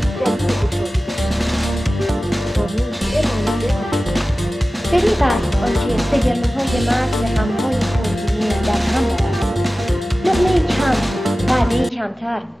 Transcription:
Already playing: G1 G3 F4 A#4 D5
0.02 G3, kick, ride, tambourine
0.16 G4
0.25 G2 A#3 D4 F4 A4, ride, tambourine
0.39 G1 F3, tambourine
0.49 snare, ride, tambourine
0.62 kick
0.72 G1 F3, ride, tambourine
0.85 tambourine
0.94 kick, ride, tambourine
1.08 snare
1.18 D1 G3, ride, tambourine
1.30 snare, tambourine
1.40 snare, ride, tambourine
1.47 snare, ride
1.53 snare, ride
1.58 snare, ride
1.63 A#3, ride, tambourine
1.77 tambourine
1.85 G1 G3, kick, ride, tambourine
1.99 G4, snare
2.09 G2 A#3 D4 F4 A4, kick, ride, tambourine
2.22 G1 F3, tambourine
2.32 snare, ride, tambourine
2.45 snare
2.55 G1 F3, kick, ride, tambourine
2.68 tambourine
2.78 kick, ride, tambourine
2.92 snare
3.01 D1 G3, open hi-hat, tambourine
3.14 G1, tambourine
3.23 snare, ride, tambourine
3.46 A#3 D4 F4 A4, ride, tambourine
3.60 ride, tambourine
3.69 G3, kick, ride, tambourine
3.82 G4
3.92 G2 A#3 D4 F4 A4, ride, tambourine
4.05 G1 F3, tambourine
4.15 snare, ride, tambourine
4.29 kick
4.38 G1 F3, ride, tambourine
4.52 tambourine
4.61 kick, ride, tambourine
4.74 snare
4.84 D1 G3, ride, tambourine
4.97 snare, tambourine
5.06 snare, ride, tambourine
5.20 G3, kick
5.30 F3 A#3 D4 F4 G4, ride, tambourine
5.43 D2, tambourine
5.52 G1 G3 F5, kick, ride, tambourine
5.65 G4, snare
5.75 G2 A#3 D4 F4 A4, kick, ride, tambourine
5.88 G1 F3, tambourine
5.98 snare, ride, tambourine
6.12 A#3, snare
6.21 G1 F3, kick, ride, tambourine
6.35 tambourine
6.44 kick, ride, tambourine
6.58 snare
6.67 D1 G3, open hi-hat, tambourine
6.80 G1, tambourine
6.90 snare, ride, tambourine
7.13 A#3 D4 F4 A4, ride, tambourine
7.26 ride, tambourine
7.36 G3, kick, ride, tambourine
7.49 G4
7.58 G2 A#3 D4 F4 A4, ride, tambourine
7.72 G1 F3, tambourine
7.81 snare, ride
7.95 A#3, kick
8.04 G1 F3, ride, tambourine
8.17 tambourine
8.27 kick, ride, tambourine
8.40 snare
8.50 D1 G3, ride, tambourine
8.63 snare, tambourine
8.73 snare, ride, tambourine
8.80 snare, ride
8.87 snare, ride
8.91 snare, ride
8.96 A#3, ride, tambourine
9.09 tambourine
9.18 G1 G3, kick, ride, tambourine
9.32 G4, snare
9.41 G2 A#3 D4 F4 A4, kick, ride, tambourine
9.55 G1 F3, tambourine
9.64 snare, ride, tambourine
9.78 A#3, snare
9.88 G1 F3, kick, ride, tambourine
10.01 tambourine
10.10 kick, ride, tambourine
10.24 snare
10.33 D1 G3, snare, ride, tambourine
10.46 G1, snare, tambourine
10.56 kick, ride, tambourine
10.70 snare, ride
10.79 A#3 D4 F4 A4, snare, ride, tambourine
10.92 snare, ride, tambourine
11.02 G3, snare, ride, tambourine
11.16 G4
11.25 G2 A#3 D4 F4 A4, ride, tambourine
11.39 G1 F3, tambourine
11.48 snare, ride, tambourine
11.61 A#3, kick
11.70 G1 F3, ride, tambourine
11.84 tambourine

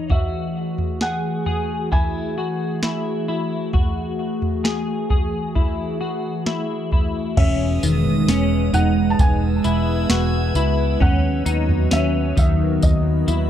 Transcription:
Already playing: E3 D#4
0.10 A3 F#4 G#4 E5, kick, floor tom
0.78 floor tom
1.01 G#4 F#5, snare
1.46 G#4, floor tom
1.92 E4 G#5, kick, floor tom
2.38 F#4
2.83 E4, snare
3.28 E4
3.73 F#4 G#4, kick, floor tom
4.42 floor tom
4.64 G#4, snare
5.10 G#4, kick, floor tom
5.55 E4, kick, floor tom
6.01 F#4
6.46 E4, snare
6.92 E4, kick, floor tom
7.37 E1 G#3 B3 C#4 G#4 B4 E5 D#6, kick, floor tom, crash
7.83 E1 D#3, tambourine
8.06 floor tom
8.28 E1 C#4, snare, tambourine
8.73 E1 D#4 F#5, floor tom, tambourine
9.10 A5
9.19 E1 G#5 E6, kick, floor tom, tambourine
9.49 G#6
9.64 E1 E4, tambourine
10.10 E1 F#4, snare, tambourine
10.55 C#2 E4, tambourine
11.00 D#2 F#3 B3 C#4 F#4 F#5, kick, floor tom
11.46 D#2 D#4, tambourine
11.69 floor tom
11.91 D#2 C#4 E5, snare, tambourine
12.37 D#2 D#3 E5, kick, floor tom, tambourine
12.82 D#2 D#5 B5, kick, floor tom, tambourine
13.28 D#2 E4, tambourine

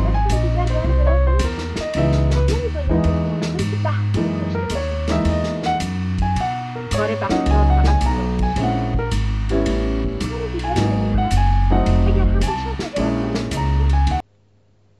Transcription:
Already playing: G#1 C6
0.14 G#5
0.29 A#1 D#5, hi-hat pedal, ride
0.67 C5, ride
0.84 C2
0.89 C5
1.07 C#5
1.27 C5
1.39 E2, hi-hat pedal, ride
1.45 A#4
1.58 snare
1.76 muted upright bass stroke, snare, ride
1.81 D#5
1.93 C#2 E3 G#3 B3 D#4, ride
1.98 E5
2.12 snare
2.30 snare
2.35 B4
2.48 D#2, snare, hi-hat pedal, ride
2.87 E3 G#3 B3 D#4, kick
3.04 E2, ride
3.42 snare
3.59 G#2, hi-hat pedal, ride
4.14 F#2 E3 G#3 A#3 D#4, ride
4.55 A#4
4.70 D#2, hi-hat pedal, ride
4.75 C#5
5.08 E3 G#3 A#3 D#4 E5, snare, ride
5.24 E2, ride
5.29 D#5
5.43 snare
5.63 F#5, snare
5.80 F#2, hi-hat pedal, ride
6.18 G#5, kick, ride
6.36 B2, ride
6.41 F#5
6.75 A#4
6.91 G#2 C#5, hi-hat pedal, ride
7.29 F#3 A#3 C#4 D#4 F#5, muted upright bass stroke, snare
7.46 C#2, ride
7.51 G#5
7.70 F#5
7.84 G#5, snare
8.01 B1, hi-hat pedal, ride
8.06 A#5
8.39 G#5, kick, ride
8.56 A#1 G#3 C4 C#4 E4, ride
8.63 F#5
8.94 kick
8.99 A#4
9.11 G#1, hi-hat pedal, ride
9.49 G3 B3 C#4 E4, ride
9.66 A1, ride
10.04 kick
10.20 B1, hi-hat pedal, ride
10.59 ride
10.64 G#5
10.76 G#1 F#3 A#3 B3 D#4, snare, ride
11.14 F#5, kick
11.31 F#1, hi-hat pedal, ride
11.37 G#5
11.70 F#3 A3 C4 D#4 F#5
11.86 F1, ride
12.24 kick
12.41 C2 G#5, hi-hat pedal, ride
12.47 A5
12.79 muted upright bass stroke, snare
12.96 A#1 G#3 A#3 C#4 E4, ride
13.35 snare
13.51 C#2, hi-hat pedal, ride
13.57 A#5
13.89 G#5, ride
14.07 D#2, ride
14.11 F#5

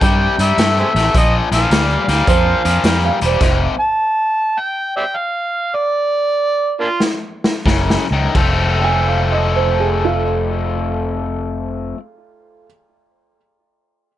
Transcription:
0.01 G2 C3 G3 G5, kick, closed hi-hat
0.39 G2 C3 G3 E5, closed hi-hat
0.58 G2 C3 A3, snare, closed hi-hat
0.80 G#4 C5 E5
0.95 A1 C3 A3, snare, closed hi-hat
1.15 A#1 A#2 F3 D#5, kick, closed hi-hat
1.52 A#1 A#2 F3 F5, snare, closed hi-hat
1.71 D2 A#2 G3, snare, closed hi-hat
2.08 D2 A#2 G3, snare, closed hi-hat
2.27 F2 A#2 F3 C5, kick, closed hi-hat
2.65 F2 A#2 F3, closed hi-hat
2.84 F2 A#2 G3, snare, closed hi-hat
3.05 F5
3.21 E1 A#2 G3 C5, closed hi-hat
3.41 F1 F2 C3, kick, snare, closed hi-hat, crash
3.80 A5
4.59 G5
4.97 D5 E5 G5
5.16 F5
5.75 D5
6.80 A#3 D4 F4
7.00 snare
7.44 snare
7.66 F#1 F#2 C#3, kick, snare
7.90 snare
8.11 C#2 F#2 D#3
8.35 F1 F2 F3 A3 C4, kick, crash
8.80 G5
8.84 G#5
9.08 F5
9.32 D#5
9.56 C5
9.80 G#4
10.04 A3 F4

